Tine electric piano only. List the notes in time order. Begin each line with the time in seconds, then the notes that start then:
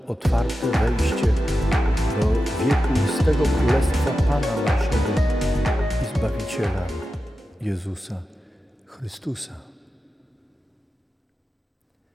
0.24 C4 E4 G4 B4
0.62 C4 E4 G4 B4
0.98 C4 E4 G4 B4
1.36 C4 E4 G4 B4
1.72 C4 E4 G4 A4
2.21 C4 E4 F4 A4
2.59 C4 E4 F4 A4
2.95 C4 E4 F4 A4
3.33 C4 E4 F4 A4
3.69 C4 E4 F4 G4
4.18 B3 D#4 F#4 A#4
4.56 B3 D#4 F#4 A#4
4.92 B3 D#4 F#4 A#4
5.30 B3 D#4 F#4 A#4
5.65 B3 D#4 F#4 G#4
6.15 C4 C#4 F4 G#4
6.53 C4 C#4 F4 G#4
6.88 A#3 C#4 F4 G#4
7.26 C4 C#4 F4 G#4
7.38 C4 C#4 F4 C5
7.75 C4 C#4 F4 G#4
7.87 C4 C#4 F4 G4